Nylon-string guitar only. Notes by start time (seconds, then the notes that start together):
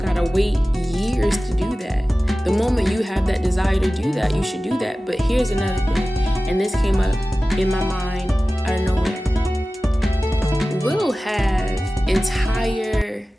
0.07 E4
0.16 F#4
0.54 E4
0.74 F#4
0.93 G4
1.22 E4
1.32 F#4
1.61 E4
1.71 F#4
2.10 D5
2.29 G4
2.48 A4
2.77 E4
2.87 F#4
3.16 E4
3.26 F#4
3.64 D5
3.84 G4
4.03 A4
4.32 E4
4.42 F#4
4.71 E4
4.80 F#4
5.19 E4
5.39 F#4
5.58 G4
5.87 E4
5.97 F#4
6.26 E4
6.35 F#4
6.74 E4
6.93 F#4
7.13 G4
7.42 E4
7.52 F#4
7.81 E4
7.90 F#4
8.30 D5
8.48 G4
8.67 A4
8.97 E4
9.07 F#4
9.36 E4
9.45 F#4
9.84 D5
10.03 G4
10.22 A4
10.52 E4
10.61 F#4
10.90 E4
11.00 F#4
11.39 E4
11.58 F#4
11.77 G4
12.07 E4
12.16 F#4
12.45 E4
12.55 F#4
12.93 E4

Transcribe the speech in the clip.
got to wait years to do that. The moment you have that desire to do that you should do that. But here's another thing and this came up in my mind out of nowhere we'll have entire